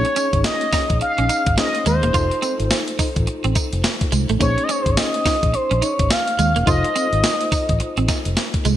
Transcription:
Already playing: C#4 D#4 G#4 C#5
0.05 muted clean electric guitar stroke, closed hi-hat
0.16 C#4, closed hi-hat, tambourine
0.33 G#1, kick, closed hi-hat
0.44 D#5, snare, closed hi-hat, tambourine
0.61 closed hi-hat
0.72 D#4, muted fingered electric bass stroke, kick, snare, open hi-hat, tambourine
0.90 A#1, kick, closed hi-hat
1.01 F5, muted clean electric guitar stroke, closed hi-hat
1.18 A#1 C#4, closed hi-hat
1.29 D#4, closed hi-hat, tambourine
1.46 G#1, kick, closed hi-hat
1.57 C#4 D#4 G#4 C5 D#5, muted clean electric guitar stroke, snare, closed hi-hat, tambourine
1.75 closed hi-hat
1.86 D#2 G#3 C5, closed hi-hat, tambourine
2.03 E1 A#3, closed hi-hat
2.13 F1 D#4 F4 A4 C5, kick, closed hi-hat, tambourine
2.31 muted clean electric guitar stroke, closed hi-hat
2.42 C4, closed hi-hat, tambourine
2.60 G#1, closed hi-hat
2.71 snare, closed hi-hat, tambourine
2.88 closed hi-hat
2.99 D#4, muted fingered electric bass stroke, kick, open hi-hat, tambourine
3.16 A1, kick, closed hi-hat
3.27 muted clean electric guitar stroke, closed hi-hat
3.44 A1 C4, closed hi-hat
3.55 D#4, kick, closed hi-hat, tambourine
3.73 F1, closed hi-hat
3.84 muted clean electric guitar stroke, snare, closed hi-hat, tambourine
4.01 kick, closed hi-hat
4.12 C2 G#3, closed hi-hat, tambourine
4.29 A1 A3, closed hi-hat
4.39 A#1 A#3 C#4 D#4 G#4 C5 C#5, kick, closed hi-hat, tambourine
4.58 muted clean electric guitar stroke, closed hi-hat
4.63 D#5
4.69 C#4 C#5, closed hi-hat, tambourine
4.82 C5
4.86 G#1, kick, closed hi-hat
4.91 C#5
4.97 D#5, snare, closed hi-hat, tambourine
5.14 closed hi-hat
5.26 D#4, muted fingered electric bass stroke, kick, snare, open hi-hat, tambourine
5.43 A#1, kick, closed hi-hat
5.54 C5, muted clean electric guitar stroke, closed hi-hat
5.71 A#1 C#4, closed hi-hat
5.82 D#4 C#5, closed hi-hat, tambourine
5.99 G#1, kick, closed hi-hat
6.10 F5, muted clean electric guitar stroke, snare, closed hi-hat, tambourine
6.28 closed hi-hat
6.39 D#2 G#3, closed hi-hat, tambourine
6.56 E1 A#3, closed hi-hat
6.66 F1 D#4 F4 A4 C5 D#5, kick, closed hi-hat, tambourine
6.84 muted clean electric guitar stroke, closed hi-hat
6.96 C4, closed hi-hat, tambourine
7.13 G#1, closed hi-hat
7.24 snare, closed hi-hat, tambourine
7.41 closed hi-hat
7.52 D#4, muted fingered electric bass stroke, kick, open hi-hat, tambourine
7.69 A1, kick, closed hi-hat
7.80 muted clean electric guitar stroke, closed hi-hat
7.97 A1 C4, closed hi-hat
8.08 D#4, kick, snare, closed hi-hat, tambourine
8.25 F1, closed hi-hat
8.37 muted clean electric guitar stroke, snare, closed hi-hat, tambourine
8.54 kick, closed hi-hat
8.65 C2 G#3, closed hi-hat, tambourine

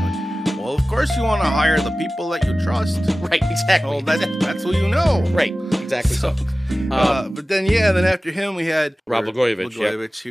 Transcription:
Already playing: G3 A3 C4 D#4 A5
0.13 closed hi-hat
0.45 snare, closed hi-hat
0.78 C2, kick, open hi-hat
1.10 F5, closed hi-hat
1.42 G3 A3 C4 D#4 F5, closed hi-hat
1.77 snare, closed hi-hat
2.09 closed hi-hat
2.41 F2 G3 A3 C4 D#4 D#5, kick, closed hi-hat
2.75 closed hi-hat
2.93 snare
3.08 snare, closed hi-hat
3.41 A2 F5, kick, snare, open hi-hat
3.69 D5
3.74 D#5, closed hi-hat
4.06 G3 A3 C4 D#4 C5, closed hi-hat
4.40 snare, closed hi-hat
4.73 F2 C5, closed hi-hat
5.04 F2 G3 A3 C4 F4, kick, closed hi-hat
5.24 snare
5.39 closed hi-hat
5.71 snare, closed hi-hat
6.04 C2, kick, open hi-hat
6.37 closed hi-hat
6.70 G3 A3 C4 D#4, closed hi-hat
7.03 snare, closed hi-hat
7.36 closed hi-hat
7.67 F2 G3 A3 C4 D#4, kick, closed hi-hat
8.01 closed hi-hat

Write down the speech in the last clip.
Like, well, of course you want to hire the people that you trust. Right. Exactly. Well, that's that's who you know. right. Exactly. So, Uh, but then, yeah, then after him, we had Um, Rod Blagojevich, yeah.